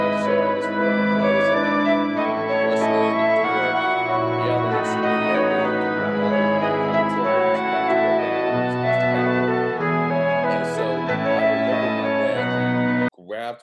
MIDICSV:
0, 0, Header, 1, 8, 480
1, 0, Start_track
1, 0, Key_signature, 4, "major"
1, 0, Tempo, 634249
1, 1653, Time_signature, 4, 2, 24, 8
1, 6449, Tempo, 641026
1, 9866, End_track
2, 0, Start_track
2, 0, Title_t, "Violin section"
2, 0, Program_c, 0, 48
2, 0, Note_on_c, 0, 83, 41
2, 653, Note_off_c, 0, 83, 0
2, 690, Note_on_c, 0, 86, 48
2, 1652, Note_off_c, 0, 86, 0
2, 1657, Note_on_c, 0, 85, 51
2, 3571, Note_on_c, 0, 83, 52
2, 3572, Note_off_c, 0, 85, 0
2, 5459, Note_off_c, 0, 83, 0
2, 5487, Note_on_c, 0, 81, 51
2, 7374, Note_off_c, 0, 81, 0
2, 7401, Note_on_c, 0, 80, 46
2, 8339, Note_off_c, 0, 80, 0
2, 8359, Note_on_c, 0, 81, 49
2, 9319, Note_on_c, 0, 78, 39
2, 9322, Note_off_c, 0, 81, 0
2, 9749, Note_off_c, 0, 78, 0
2, 9809, Note_on_c, 0, 75, 46
2, 9866, Note_off_c, 0, 75, 0
2, 9866, End_track
3, 0, Start_track
3, 0, Title_t, "Recorder"
3, 0, Program_c, 1, 74
3, 0, Note_on_c, 1, 75, 61
3, 199, Note_on_c, 1, 73, 55
3, 211, Note_off_c, 1, 75, 0
3, 444, Note_off_c, 1, 73, 0
3, 452, Note_on_c, 1, 71, 66
3, 919, Note_off_c, 1, 71, 0
3, 923, Note_on_c, 1, 73, 69
3, 1165, Note_on_c, 1, 74, 62
3, 1177, Note_off_c, 1, 73, 0
3, 1398, Note_off_c, 1, 74, 0
3, 1402, Note_on_c, 1, 76, 62
3, 1457, Note_off_c, 1, 76, 0
3, 1639, Note_on_c, 1, 75, 67
3, 1695, Note_off_c, 1, 75, 0
3, 1884, Note_on_c, 1, 73, 64
3, 2130, Note_on_c, 1, 75, 68
3, 2142, Note_off_c, 1, 73, 0
3, 2372, Note_on_c, 1, 76, 72
3, 2383, Note_off_c, 1, 75, 0
3, 2606, Note_on_c, 1, 78, 72
3, 2617, Note_off_c, 1, 76, 0
3, 2840, Note_off_c, 1, 78, 0
3, 2844, Note_on_c, 1, 78, 70
3, 3083, Note_off_c, 1, 78, 0
3, 3564, Note_on_c, 1, 69, 65
3, 3619, Note_off_c, 1, 69, 0
3, 3805, Note_on_c, 1, 75, 65
3, 4046, Note_on_c, 1, 73, 69
3, 4057, Note_off_c, 1, 75, 0
3, 4275, Note_on_c, 1, 71, 71
3, 4287, Note_off_c, 1, 73, 0
3, 4762, Note_off_c, 1, 71, 0
3, 4765, Note_on_c, 1, 73, 67
3, 4997, Note_off_c, 1, 73, 0
3, 5002, Note_on_c, 1, 75, 66
3, 5056, Note_off_c, 1, 75, 0
3, 5247, Note_on_c, 1, 76, 66
3, 5301, Note_off_c, 1, 76, 0
3, 5480, Note_on_c, 1, 73, 64
3, 5718, Note_on_c, 1, 78, 67
3, 5730, Note_off_c, 1, 73, 0
3, 5964, Note_on_c, 1, 76, 69
3, 5976, Note_off_c, 1, 78, 0
3, 6197, Note_on_c, 1, 75, 70
3, 6208, Note_off_c, 1, 76, 0
3, 6681, Note_on_c, 1, 76, 68
3, 6692, Note_off_c, 1, 75, 0
3, 6917, Note_on_c, 1, 71, 65
3, 6929, Note_off_c, 1, 76, 0
3, 7165, Note_on_c, 1, 69, 64
3, 7177, Note_off_c, 1, 71, 0
3, 7398, Note_off_c, 1, 69, 0
3, 7403, Note_on_c, 1, 68, 61
3, 7632, Note_on_c, 1, 73, 65
3, 7643, Note_off_c, 1, 68, 0
3, 7886, Note_on_c, 1, 71, 55
3, 7897, Note_off_c, 1, 73, 0
3, 8118, Note_off_c, 1, 71, 0
3, 8123, Note_on_c, 1, 69, 59
3, 8177, Note_off_c, 1, 69, 0
3, 8367, Note_on_c, 1, 71, 67
3, 8412, Note_off_c, 1, 71, 0
3, 8486, Note_on_c, 1, 73, 58
3, 8597, Note_on_c, 1, 76, 65
3, 8608, Note_off_c, 1, 73, 0
3, 8837, Note_on_c, 1, 75, 61
3, 8849, Note_off_c, 1, 76, 0
3, 9073, Note_off_c, 1, 75, 0
3, 9078, Note_on_c, 1, 73, 56
3, 9314, Note_off_c, 1, 73, 0
3, 9319, Note_on_c, 1, 71, 60
3, 9866, Note_off_c, 1, 71, 0
3, 9866, End_track
4, 0, Start_track
4, 0, Title_t, "Violin section"
4, 0, Program_c, 2, 48
4, 0, Note_on_c, 2, 71, 41
4, 1640, Note_on_c, 2, 69, 48
4, 1652, Note_off_c, 2, 71, 0
4, 2586, Note_off_c, 2, 69, 0
4, 2603, Note_on_c, 2, 66, 51
4, 4524, Note_off_c, 2, 66, 0
4, 4529, Note_on_c, 2, 68, 51
4, 5487, Note_on_c, 2, 66, 50
4, 5489, Note_off_c, 2, 68, 0
4, 7374, Note_off_c, 2, 66, 0
4, 7400, Note_on_c, 2, 64, 50
4, 9320, Note_off_c, 2, 64, 0
4, 9326, Note_on_c, 2, 63, 45
4, 9866, Note_off_c, 2, 63, 0
4, 9866, End_track
5, 0, Start_track
5, 0, Title_t, "Viola section"
5, 0, Program_c, 3, 48
5, 0, Note_on_c, 3, 64, 49
5, 3537, Note_off_c, 3, 64, 0
5, 3565, Note_on_c, 3, 63, 54
5, 4506, Note_off_c, 3, 63, 0
5, 4526, Note_on_c, 3, 64, 52
5, 6448, Note_off_c, 3, 64, 0
5, 6451, Note_on_c, 3, 59, 48
5, 8331, Note_off_c, 3, 59, 0
5, 8356, Note_on_c, 3, 61, 45
5, 9316, Note_on_c, 3, 59, 50
5, 9320, Note_off_c, 3, 61, 0
5, 9866, Note_off_c, 3, 59, 0
5, 9866, End_track
6, 0, Start_track
6, 0, Title_t, "Lute"
6, 0, Program_c, 4, 24
6, 0, Note_on_c, 4, 44, 38
6, 206, Note_on_c, 4, 59, 32
6, 209, Note_on_c, 4, 64, 33
6, 211, Note_on_c, 4, 71, 35
6, 658, Note_off_c, 4, 59, 0
6, 659, Note_off_c, 4, 64, 0
6, 660, Note_off_c, 4, 71, 0
6, 1170, Note_on_c, 4, 62, 35
6, 1177, Note_on_c, 4, 64, 34
6, 1178, Note_on_c, 4, 71, 37
6, 1619, Note_off_c, 4, 44, 0
6, 1622, Note_off_c, 4, 62, 0
6, 1625, Note_off_c, 4, 71, 0
6, 1626, Note_off_c, 4, 64, 0
6, 1650, Note_on_c, 4, 45, 42
6, 2126, Note_on_c, 4, 61, 35
6, 2129, Note_on_c, 4, 64, 36
6, 2133, Note_on_c, 4, 69, 36
6, 2578, Note_off_c, 4, 61, 0
6, 2579, Note_off_c, 4, 64, 0
6, 2580, Note_off_c, 4, 45, 0
6, 2581, Note_off_c, 4, 69, 0
6, 2608, Note_on_c, 4, 46, 45
6, 3087, Note_on_c, 4, 61, 38
6, 3089, Note_on_c, 4, 64, 39
6, 3093, Note_on_c, 4, 66, 39
6, 3537, Note_off_c, 4, 61, 0
6, 3538, Note_off_c, 4, 46, 0
6, 3539, Note_off_c, 4, 64, 0
6, 3540, Note_off_c, 4, 66, 0
6, 3569, Note_on_c, 4, 45, 43
6, 4051, Note_on_c, 4, 59, 38
6, 4052, Note_on_c, 4, 63, 34
6, 4055, Note_on_c, 4, 66, 40
6, 4497, Note_off_c, 4, 45, 0
6, 4499, Note_off_c, 4, 59, 0
6, 4499, Note_off_c, 4, 63, 0
6, 4501, Note_off_c, 4, 66, 0
6, 4526, Note_on_c, 4, 44, 46
6, 5009, Note_on_c, 4, 59, 36
6, 5011, Note_on_c, 4, 64, 36
6, 5015, Note_on_c, 4, 68, 41
6, 5458, Note_off_c, 4, 44, 0
6, 5459, Note_off_c, 4, 59, 0
6, 5460, Note_off_c, 4, 64, 0
6, 5461, Note_off_c, 4, 68, 0
6, 5494, Note_on_c, 4, 45, 43
6, 5973, Note_on_c, 4, 57, 36
6, 5976, Note_on_c, 4, 66, 37
6, 5978, Note_on_c, 4, 64, 35
6, 6421, Note_off_c, 4, 57, 0
6, 6422, Note_off_c, 4, 45, 0
6, 6422, Note_off_c, 4, 66, 0
6, 6423, Note_off_c, 4, 64, 0
6, 6450, Note_on_c, 4, 47, 43
6, 6931, Note_on_c, 4, 57, 37
6, 6934, Note_on_c, 4, 59, 36
6, 6938, Note_on_c, 4, 66, 38
6, 7375, Note_off_c, 4, 47, 0
6, 7377, Note_off_c, 4, 57, 0
6, 7378, Note_off_c, 4, 59, 0
6, 7381, Note_off_c, 4, 66, 0
6, 7402, Note_on_c, 4, 40, 40
6, 7877, Note_on_c, 4, 56, 32
6, 7881, Note_on_c, 4, 59, 31
6, 7885, Note_on_c, 4, 64, 34
6, 8328, Note_off_c, 4, 56, 0
6, 8329, Note_off_c, 4, 40, 0
6, 8331, Note_off_c, 4, 59, 0
6, 8331, Note_off_c, 4, 64, 0
6, 8358, Note_on_c, 4, 45, 41
6, 8837, Note_on_c, 4, 57, 34
6, 8839, Note_on_c, 4, 61, 33
6, 8841, Note_on_c, 4, 64, 35
6, 9291, Note_off_c, 4, 45, 0
6, 9291, Note_off_c, 4, 57, 0
6, 9291, Note_off_c, 4, 61, 0
6, 9293, Note_off_c, 4, 64, 0
6, 9320, Note_on_c, 4, 47, 38
6, 9808, Note_on_c, 4, 59, 29
6, 9811, Note_on_c, 4, 63, 31
6, 9866, Note_off_c, 4, 47, 0
6, 9866, Note_off_c, 4, 59, 0
6, 9866, Note_off_c, 4, 63, 0
6, 9866, End_track
7, 0, Start_track
7, 0, Title_t, "Cello section"
7, 0, Program_c, 5, 48
7, 0, Note_on_c, 5, 44, 47
7, 1650, Note_on_c, 5, 45, 50
7, 1652, Note_off_c, 5, 44, 0
7, 2591, Note_off_c, 5, 45, 0
7, 2607, Note_on_c, 5, 46, 49
7, 3549, Note_off_c, 5, 46, 0
7, 3574, Note_on_c, 5, 45, 52
7, 4526, Note_on_c, 5, 44, 51
7, 4530, Note_off_c, 5, 45, 0
7, 5485, Note_on_c, 5, 45, 50
7, 5488, Note_off_c, 5, 44, 0
7, 6447, Note_off_c, 5, 45, 0
7, 6453, Note_on_c, 5, 47, 50
7, 7407, Note_off_c, 5, 47, 0
7, 7408, Note_on_c, 5, 40, 49
7, 8343, Note_off_c, 5, 40, 0
7, 8362, Note_on_c, 5, 45, 46
7, 9323, Note_off_c, 5, 45, 0
7, 9329, Note_on_c, 5, 47, 44
7, 9866, Note_off_c, 5, 47, 0
7, 9866, End_track
8, 0, Start_track
8, 0, Title_t, "Double bass section"
8, 0, Program_c, 6, 48
8, 0, Note_on_c, 6, 32, 50
8, 1644, Note_on_c, 6, 33, 52
8, 1650, Note_off_c, 6, 32, 0
8, 2588, Note_off_c, 6, 33, 0
8, 2605, Note_on_c, 6, 34, 52
8, 3547, Note_off_c, 6, 34, 0
8, 3568, Note_on_c, 6, 33, 55
8, 4523, Note_on_c, 6, 32, 56
8, 4527, Note_off_c, 6, 33, 0
8, 5486, Note_off_c, 6, 32, 0
8, 5486, Note_on_c, 6, 33, 52
8, 6447, Note_on_c, 6, 35, 50
8, 6448, Note_off_c, 6, 33, 0
8, 7403, Note_on_c, 6, 28, 53
8, 7404, Note_off_c, 6, 35, 0
8, 8340, Note_off_c, 6, 28, 0
8, 8366, Note_on_c, 6, 33, 47
8, 9318, Note_on_c, 6, 35, 47
8, 9325, Note_off_c, 6, 33, 0
8, 9866, Note_off_c, 6, 35, 0
8, 9866, End_track
0, 0, End_of_file